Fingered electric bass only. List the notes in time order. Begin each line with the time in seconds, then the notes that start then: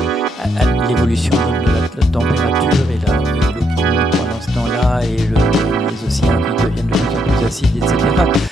0.45 G#2
0.62 B1
0.97 E2
1.67 E2
2.02 E2
2.72 E2
3.07 D2
3.61 E2
4.48 B1
4.82 A1
5.18 A1
5.36 A1
6.07 C#2
6.23 E2
6.59 A1
7.28 A1
7.64 A1
8.35 A1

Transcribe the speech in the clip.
l'évolution de, de, la, température et l'eau qui monte pendant ce temps-là et les océans qui deviennent de plus en plus acides, etc.